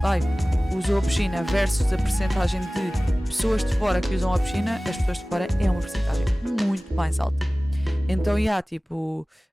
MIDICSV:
0, 0, Header, 1, 6, 480
1, 0, Start_track
1, 0, Tempo, 638298
1, 1355, Time_signature, 4, 2, 24, 8
1, 6369, End_track
2, 0, Start_track
2, 0, Title_t, "Flute"
2, 0, Program_c, 0, 73
2, 0, Note_on_c, 0, 80, 103
2, 131, Note_off_c, 0, 80, 0
2, 167, Note_on_c, 0, 78, 99
2, 647, Note_on_c, 0, 76, 89
2, 659, Note_off_c, 0, 78, 0
2, 889, Note_on_c, 0, 80, 98
2, 900, Note_off_c, 0, 76, 0
2, 1261, Note_off_c, 0, 80, 0
2, 1370, Note_on_c, 0, 78, 103
2, 1610, Note_on_c, 0, 80, 97
2, 1621, Note_off_c, 0, 78, 0
2, 1749, Note_on_c, 0, 78, 92
2, 1760, Note_off_c, 0, 80, 0
2, 1848, Note_on_c, 0, 80, 99
2, 1860, Note_off_c, 0, 78, 0
2, 2230, Note_on_c, 0, 78, 88
2, 2241, Note_off_c, 0, 80, 0
2, 2323, Note_off_c, 0, 78, 0
2, 2332, Note_on_c, 0, 75, 86
2, 2384, Note_off_c, 0, 75, 0
2, 2569, Note_on_c, 0, 73, 84
2, 3012, Note_off_c, 0, 73, 0
2, 3289, Note_on_c, 0, 78, 117
2, 3506, Note_off_c, 0, 78, 0
2, 3527, Note_on_c, 0, 78, 112
2, 3971, Note_off_c, 0, 78, 0
2, 4006, Note_on_c, 0, 73, 96
2, 4930, Note_off_c, 0, 73, 0
2, 6369, End_track
3, 0, Start_track
3, 0, Title_t, "Synth pluck"
3, 0, Program_c, 1, 84
3, 152, Note_on_c, 1, 59, 75
3, 153, Note_on_c, 1, 63, 70
3, 155, Note_on_c, 1, 64, 70
3, 157, Note_on_c, 1, 68, 88
3, 339, Note_off_c, 1, 59, 0
3, 340, Note_off_c, 1, 63, 0
3, 341, Note_off_c, 1, 64, 0
3, 342, Note_off_c, 1, 68, 0
3, 391, Note_on_c, 1, 59, 92
3, 393, Note_on_c, 1, 63, 84
3, 395, Note_on_c, 1, 64, 90
3, 396, Note_on_c, 1, 68, 104
3, 579, Note_off_c, 1, 59, 0
3, 579, Note_off_c, 1, 63, 0
3, 581, Note_off_c, 1, 64, 0
3, 581, Note_off_c, 1, 68, 0
3, 771, Note_on_c, 1, 59, 77
3, 773, Note_on_c, 1, 63, 70
3, 775, Note_on_c, 1, 64, 74
3, 776, Note_on_c, 1, 68, 84
3, 938, Note_off_c, 1, 59, 0
3, 939, Note_off_c, 1, 63, 0
3, 939, Note_off_c, 1, 64, 0
3, 940, Note_off_c, 1, 68, 0
3, 1012, Note_on_c, 1, 59, 78
3, 1013, Note_on_c, 1, 63, 72
3, 1014, Note_on_c, 1, 64, 74
3, 1016, Note_on_c, 1, 68, 86
3, 1104, Note_off_c, 1, 59, 0
3, 1105, Note_off_c, 1, 63, 0
3, 1113, Note_on_c, 1, 59, 91
3, 1114, Note_on_c, 1, 63, 87
3, 1116, Note_on_c, 1, 66, 84
3, 1118, Note_on_c, 1, 70, 102
3, 1179, Note_off_c, 1, 64, 0
3, 1180, Note_off_c, 1, 68, 0
3, 1338, Note_off_c, 1, 59, 0
3, 1339, Note_off_c, 1, 63, 0
3, 1340, Note_off_c, 1, 66, 0
3, 1340, Note_off_c, 1, 70, 0
3, 1353, Note_on_c, 1, 59, 93
3, 1355, Note_on_c, 1, 63, 83
3, 1357, Note_on_c, 1, 66, 86
3, 1358, Note_on_c, 1, 70, 102
3, 1802, Note_off_c, 1, 59, 0
3, 1803, Note_off_c, 1, 63, 0
3, 1804, Note_off_c, 1, 66, 0
3, 1804, Note_off_c, 1, 70, 0
3, 2072, Note_on_c, 1, 59, 76
3, 2073, Note_on_c, 1, 63, 75
3, 2075, Note_on_c, 1, 66, 72
3, 2076, Note_on_c, 1, 70, 88
3, 2259, Note_off_c, 1, 59, 0
3, 2260, Note_off_c, 1, 63, 0
3, 2261, Note_off_c, 1, 66, 0
3, 2261, Note_off_c, 1, 70, 0
3, 2313, Note_on_c, 1, 59, 90
3, 2314, Note_on_c, 1, 63, 86
3, 2316, Note_on_c, 1, 66, 83
3, 2317, Note_on_c, 1, 70, 105
3, 2500, Note_off_c, 1, 59, 0
3, 2500, Note_off_c, 1, 63, 0
3, 2501, Note_off_c, 1, 66, 0
3, 2502, Note_off_c, 1, 70, 0
3, 2693, Note_on_c, 1, 59, 77
3, 2694, Note_on_c, 1, 63, 70
3, 2695, Note_on_c, 1, 66, 69
3, 2697, Note_on_c, 1, 70, 85
3, 2859, Note_off_c, 1, 59, 0
3, 2859, Note_off_c, 1, 63, 0
3, 2860, Note_off_c, 1, 66, 0
3, 2861, Note_off_c, 1, 70, 0
3, 2933, Note_on_c, 1, 59, 76
3, 2934, Note_on_c, 1, 63, 71
3, 2936, Note_on_c, 1, 66, 74
3, 2937, Note_on_c, 1, 70, 92
3, 3033, Note_on_c, 1, 61, 97
3, 3035, Note_on_c, 1, 64, 88
3, 3036, Note_on_c, 1, 68, 89
3, 3037, Note_on_c, 1, 71, 104
3, 3098, Note_off_c, 1, 59, 0
3, 3099, Note_off_c, 1, 63, 0
3, 3100, Note_off_c, 1, 66, 0
3, 3101, Note_off_c, 1, 70, 0
3, 3258, Note_off_c, 1, 61, 0
3, 3259, Note_off_c, 1, 64, 0
3, 3259, Note_off_c, 1, 68, 0
3, 3260, Note_off_c, 1, 71, 0
3, 3272, Note_on_c, 1, 61, 94
3, 3273, Note_on_c, 1, 64, 84
3, 3275, Note_on_c, 1, 68, 89
3, 3276, Note_on_c, 1, 71, 100
3, 3721, Note_off_c, 1, 61, 0
3, 3722, Note_off_c, 1, 64, 0
3, 3723, Note_off_c, 1, 68, 0
3, 3723, Note_off_c, 1, 71, 0
3, 3992, Note_on_c, 1, 61, 77
3, 3994, Note_on_c, 1, 64, 75
3, 3995, Note_on_c, 1, 68, 72
3, 3997, Note_on_c, 1, 71, 83
3, 4179, Note_off_c, 1, 61, 0
3, 4180, Note_off_c, 1, 64, 0
3, 4181, Note_off_c, 1, 68, 0
3, 4182, Note_off_c, 1, 71, 0
3, 4232, Note_on_c, 1, 61, 93
3, 4234, Note_on_c, 1, 64, 84
3, 4235, Note_on_c, 1, 68, 83
3, 4237, Note_on_c, 1, 71, 101
3, 4419, Note_off_c, 1, 61, 0
3, 4420, Note_off_c, 1, 64, 0
3, 4421, Note_off_c, 1, 68, 0
3, 4422, Note_off_c, 1, 71, 0
3, 4611, Note_on_c, 1, 61, 74
3, 4613, Note_on_c, 1, 64, 70
3, 4614, Note_on_c, 1, 68, 69
3, 4616, Note_on_c, 1, 71, 83
3, 4778, Note_off_c, 1, 61, 0
3, 4779, Note_off_c, 1, 64, 0
3, 4779, Note_off_c, 1, 68, 0
3, 4780, Note_off_c, 1, 71, 0
3, 4851, Note_on_c, 1, 61, 79
3, 4853, Note_on_c, 1, 64, 74
3, 4854, Note_on_c, 1, 68, 72
3, 4856, Note_on_c, 1, 71, 87
3, 5018, Note_off_c, 1, 61, 0
3, 5019, Note_off_c, 1, 64, 0
3, 5019, Note_off_c, 1, 68, 0
3, 5020, Note_off_c, 1, 71, 0
3, 5192, Note_on_c, 1, 63, 90
3, 5194, Note_on_c, 1, 64, 82
3, 5195, Note_on_c, 1, 68, 84
3, 5197, Note_on_c, 1, 71, 99
3, 5641, Note_off_c, 1, 63, 0
3, 5642, Note_off_c, 1, 64, 0
3, 5643, Note_off_c, 1, 68, 0
3, 5644, Note_off_c, 1, 71, 0
3, 5913, Note_on_c, 1, 63, 79
3, 5914, Note_on_c, 1, 64, 71
3, 5916, Note_on_c, 1, 68, 69
3, 5917, Note_on_c, 1, 71, 84
3, 6100, Note_off_c, 1, 63, 0
3, 6100, Note_off_c, 1, 64, 0
3, 6101, Note_off_c, 1, 68, 0
3, 6102, Note_off_c, 1, 71, 0
3, 6152, Note_on_c, 1, 63, 93
3, 6154, Note_on_c, 1, 64, 84
3, 6155, Note_on_c, 1, 68, 83
3, 6157, Note_on_c, 1, 71, 98
3, 6339, Note_off_c, 1, 63, 0
3, 6340, Note_off_c, 1, 64, 0
3, 6341, Note_off_c, 1, 68, 0
3, 6342, Note_off_c, 1, 71, 0
3, 6369, End_track
4, 0, Start_track
4, 0, Title_t, "Analog synth pad"
4, 0, Program_c, 2, 89
4, 0, Note_on_c, 2, 49, 80
4, 0, Note_on_c, 2, 52, 90
4, 0, Note_on_c, 2, 56, 75
4, 0, Note_on_c, 2, 59, 74
4, 0, Note_on_c, 2, 61, 74
4, 1085, Note_off_c, 2, 49, 0
4, 1085, Note_off_c, 2, 52, 0
4, 1085, Note_off_c, 2, 59, 0
4, 1097, Note_off_c, 2, 61, 0
4, 1115, Note_on_c, 2, 63, 77
4, 1116, Note_on_c, 2, 59, 96
4, 1116, Note_on_c, 2, 66, 79
4, 1117, Note_on_c, 2, 70, 76
4, 3004, Note_off_c, 2, 56, 0
4, 3016, Note_off_c, 2, 63, 0
4, 3016, Note_off_c, 2, 66, 0
4, 3017, Note_off_c, 2, 70, 0
4, 3037, Note_on_c, 2, 54, 90
4, 3037, Note_on_c, 2, 64, 82
4, 3038, Note_on_c, 2, 61, 78
4, 3039, Note_on_c, 2, 68, 82
4, 5166, Note_off_c, 2, 59, 0
4, 5174, Note_off_c, 2, 54, 0
4, 5175, Note_off_c, 2, 61, 0
4, 5175, Note_off_c, 2, 64, 0
4, 5175, Note_off_c, 2, 68, 0
4, 5196, Note_on_c, 2, 56, 72
4, 5196, Note_on_c, 2, 59, 72
4, 5197, Note_on_c, 2, 49, 78
4, 5197, Note_on_c, 2, 52, 85
4, 5197, Note_on_c, 2, 75, 73
4, 6369, Note_off_c, 2, 49, 0
4, 6369, Note_off_c, 2, 52, 0
4, 6369, Note_off_c, 2, 56, 0
4, 6369, Note_off_c, 2, 59, 0
4, 6369, Note_off_c, 2, 75, 0
4, 6369, End_track
5, 0, Start_track
5, 0, Title_t, "Sub bass"
5, 0, Program_c, 3, 38
5, 0, Note_on_c, 3, 37, 110
5, 265, Note_off_c, 3, 37, 0
5, 294, Note_on_c, 3, 37, 98
5, 538, Note_off_c, 3, 37, 0
5, 634, Note_on_c, 3, 35, 99
5, 905, Note_off_c, 3, 35, 0
5, 1114, Note_on_c, 3, 32, 103
5, 1900, Note_off_c, 3, 32, 0
5, 2213, Note_on_c, 3, 32, 91
5, 2457, Note_off_c, 3, 32, 0
5, 2554, Note_on_c, 3, 30, 93
5, 2825, Note_off_c, 3, 30, 0
5, 2933, Note_on_c, 3, 32, 93
5, 3005, Note_off_c, 3, 32, 0
5, 3034, Note_on_c, 3, 30, 99
5, 3377, Note_off_c, 3, 30, 0
5, 4133, Note_on_c, 3, 32, 101
5, 4377, Note_off_c, 3, 32, 0
5, 4473, Note_on_c, 3, 32, 105
5, 4745, Note_off_c, 3, 32, 0
5, 5193, Note_on_c, 3, 37, 87
5, 6369, Note_off_c, 3, 37, 0
5, 6369, End_track
6, 0, Start_track
6, 0, Title_t, "Drums"
6, 49, Note_on_c, 9, 82, 58
6, 125, Note_off_c, 9, 82, 0
6, 155, Note_on_c, 9, 82, 59
6, 157, Note_on_c, 9, 63, 78
6, 230, Note_off_c, 9, 82, 0
6, 232, Note_off_c, 9, 63, 0
6, 292, Note_on_c, 9, 45, 89
6, 298, Note_on_c, 9, 82, 90
6, 367, Note_off_c, 9, 45, 0
6, 373, Note_off_c, 9, 82, 0
6, 390, Note_on_c, 9, 82, 73
6, 394, Note_on_c, 9, 64, 87
6, 395, Note_on_c, 9, 36, 118
6, 466, Note_off_c, 9, 82, 0
6, 469, Note_off_c, 9, 64, 0
6, 470, Note_off_c, 9, 36, 0
6, 530, Note_on_c, 9, 82, 56
6, 606, Note_off_c, 9, 82, 0
6, 631, Note_on_c, 9, 46, 59
6, 631, Note_on_c, 9, 82, 55
6, 632, Note_on_c, 9, 63, 70
6, 635, Note_on_c, 9, 37, 87
6, 706, Note_off_c, 9, 46, 0
6, 706, Note_off_c, 9, 82, 0
6, 708, Note_off_c, 9, 63, 0
6, 710, Note_off_c, 9, 37, 0
6, 775, Note_on_c, 9, 82, 84
6, 850, Note_off_c, 9, 82, 0
6, 874, Note_on_c, 9, 82, 78
6, 875, Note_on_c, 9, 36, 91
6, 876, Note_on_c, 9, 37, 86
6, 876, Note_on_c, 9, 64, 84
6, 949, Note_off_c, 9, 82, 0
6, 950, Note_off_c, 9, 36, 0
6, 951, Note_off_c, 9, 37, 0
6, 951, Note_off_c, 9, 64, 0
6, 1023, Note_on_c, 9, 82, 51
6, 1098, Note_off_c, 9, 82, 0
6, 1115, Note_on_c, 9, 37, 81
6, 1115, Note_on_c, 9, 39, 86
6, 1120, Note_on_c, 9, 82, 50
6, 1190, Note_off_c, 9, 37, 0
6, 1190, Note_off_c, 9, 39, 0
6, 1196, Note_off_c, 9, 82, 0
6, 1247, Note_on_c, 9, 82, 88
6, 1322, Note_off_c, 9, 82, 0
6, 1355, Note_on_c, 9, 36, 123
6, 1355, Note_on_c, 9, 82, 82
6, 1430, Note_off_c, 9, 36, 0
6, 1430, Note_off_c, 9, 82, 0
6, 1492, Note_on_c, 9, 63, 69
6, 1496, Note_on_c, 9, 45, 96
6, 1496, Note_on_c, 9, 82, 52
6, 1568, Note_off_c, 9, 63, 0
6, 1571, Note_off_c, 9, 45, 0
6, 1572, Note_off_c, 9, 82, 0
6, 1589, Note_on_c, 9, 82, 48
6, 1664, Note_off_c, 9, 82, 0
6, 1733, Note_on_c, 9, 37, 119
6, 1733, Note_on_c, 9, 82, 88
6, 1737, Note_on_c, 9, 63, 77
6, 1808, Note_off_c, 9, 37, 0
6, 1808, Note_off_c, 9, 82, 0
6, 1812, Note_off_c, 9, 63, 0
6, 1830, Note_on_c, 9, 82, 72
6, 1837, Note_on_c, 9, 36, 94
6, 1905, Note_off_c, 9, 82, 0
6, 1912, Note_off_c, 9, 36, 0
6, 1969, Note_on_c, 9, 82, 58
6, 2044, Note_off_c, 9, 82, 0
6, 2073, Note_on_c, 9, 82, 59
6, 2074, Note_on_c, 9, 37, 96
6, 2077, Note_on_c, 9, 63, 76
6, 2148, Note_off_c, 9, 82, 0
6, 2150, Note_off_c, 9, 37, 0
6, 2152, Note_off_c, 9, 63, 0
6, 2211, Note_on_c, 9, 45, 90
6, 2217, Note_on_c, 9, 82, 88
6, 2286, Note_off_c, 9, 45, 0
6, 2292, Note_off_c, 9, 82, 0
6, 2309, Note_on_c, 9, 82, 69
6, 2314, Note_on_c, 9, 64, 86
6, 2315, Note_on_c, 9, 36, 123
6, 2385, Note_off_c, 9, 82, 0
6, 2389, Note_off_c, 9, 64, 0
6, 2390, Note_off_c, 9, 36, 0
6, 2449, Note_on_c, 9, 82, 55
6, 2524, Note_off_c, 9, 82, 0
6, 2549, Note_on_c, 9, 46, 56
6, 2549, Note_on_c, 9, 82, 60
6, 2552, Note_on_c, 9, 63, 71
6, 2553, Note_on_c, 9, 37, 87
6, 2625, Note_off_c, 9, 46, 0
6, 2625, Note_off_c, 9, 82, 0
6, 2627, Note_off_c, 9, 63, 0
6, 2628, Note_off_c, 9, 37, 0
6, 2693, Note_on_c, 9, 82, 85
6, 2768, Note_off_c, 9, 82, 0
6, 2792, Note_on_c, 9, 82, 79
6, 2794, Note_on_c, 9, 37, 86
6, 2795, Note_on_c, 9, 36, 89
6, 2797, Note_on_c, 9, 64, 82
6, 2867, Note_off_c, 9, 82, 0
6, 2869, Note_off_c, 9, 37, 0
6, 2870, Note_off_c, 9, 36, 0
6, 2872, Note_off_c, 9, 64, 0
6, 2942, Note_on_c, 9, 82, 51
6, 3017, Note_off_c, 9, 82, 0
6, 3034, Note_on_c, 9, 39, 85
6, 3040, Note_on_c, 9, 82, 49
6, 3109, Note_off_c, 9, 39, 0
6, 3115, Note_off_c, 9, 82, 0
6, 3167, Note_on_c, 9, 82, 88
6, 3242, Note_off_c, 9, 82, 0
6, 3274, Note_on_c, 9, 82, 83
6, 3275, Note_on_c, 9, 36, 117
6, 3349, Note_off_c, 9, 82, 0
6, 3350, Note_off_c, 9, 36, 0
6, 3413, Note_on_c, 9, 63, 71
6, 3416, Note_on_c, 9, 45, 94
6, 3417, Note_on_c, 9, 82, 54
6, 3488, Note_off_c, 9, 63, 0
6, 3491, Note_off_c, 9, 45, 0
6, 3492, Note_off_c, 9, 82, 0
6, 3510, Note_on_c, 9, 46, 47
6, 3510, Note_on_c, 9, 82, 48
6, 3585, Note_off_c, 9, 46, 0
6, 3585, Note_off_c, 9, 82, 0
6, 3653, Note_on_c, 9, 37, 119
6, 3654, Note_on_c, 9, 82, 87
6, 3656, Note_on_c, 9, 63, 77
6, 3729, Note_off_c, 9, 37, 0
6, 3729, Note_off_c, 9, 82, 0
6, 3731, Note_off_c, 9, 63, 0
6, 3750, Note_on_c, 9, 82, 70
6, 3757, Note_on_c, 9, 36, 96
6, 3825, Note_off_c, 9, 82, 0
6, 3832, Note_off_c, 9, 36, 0
6, 3889, Note_on_c, 9, 82, 56
6, 3964, Note_off_c, 9, 82, 0
6, 3993, Note_on_c, 9, 82, 59
6, 3996, Note_on_c, 9, 63, 77
6, 4069, Note_off_c, 9, 82, 0
6, 4071, Note_off_c, 9, 63, 0
6, 4131, Note_on_c, 9, 45, 91
6, 4137, Note_on_c, 9, 82, 90
6, 4206, Note_off_c, 9, 45, 0
6, 4212, Note_off_c, 9, 82, 0
6, 4229, Note_on_c, 9, 82, 68
6, 4232, Note_on_c, 9, 64, 84
6, 4235, Note_on_c, 9, 36, 116
6, 4305, Note_off_c, 9, 82, 0
6, 4307, Note_off_c, 9, 64, 0
6, 4310, Note_off_c, 9, 36, 0
6, 4370, Note_on_c, 9, 82, 57
6, 4445, Note_off_c, 9, 82, 0
6, 4470, Note_on_c, 9, 46, 60
6, 4470, Note_on_c, 9, 82, 59
6, 4471, Note_on_c, 9, 63, 72
6, 4474, Note_on_c, 9, 37, 89
6, 4545, Note_off_c, 9, 46, 0
6, 4545, Note_off_c, 9, 82, 0
6, 4547, Note_off_c, 9, 63, 0
6, 4549, Note_off_c, 9, 37, 0
6, 4613, Note_on_c, 9, 82, 82
6, 4688, Note_off_c, 9, 82, 0
6, 4712, Note_on_c, 9, 82, 78
6, 4714, Note_on_c, 9, 37, 86
6, 4715, Note_on_c, 9, 36, 87
6, 4715, Note_on_c, 9, 64, 80
6, 4788, Note_off_c, 9, 82, 0
6, 4790, Note_off_c, 9, 36, 0
6, 4790, Note_off_c, 9, 37, 0
6, 4790, Note_off_c, 9, 64, 0
6, 4862, Note_on_c, 9, 82, 50
6, 4937, Note_off_c, 9, 82, 0
6, 4954, Note_on_c, 9, 37, 81
6, 4954, Note_on_c, 9, 39, 81
6, 4960, Note_on_c, 9, 82, 46
6, 5029, Note_off_c, 9, 37, 0
6, 5029, Note_off_c, 9, 39, 0
6, 5035, Note_off_c, 9, 82, 0
6, 5087, Note_on_c, 9, 82, 88
6, 5162, Note_off_c, 9, 82, 0
6, 5574, Note_on_c, 9, 37, 106
6, 5649, Note_off_c, 9, 37, 0
6, 5915, Note_on_c, 9, 37, 86
6, 5990, Note_off_c, 9, 37, 0
6, 6369, End_track
0, 0, End_of_file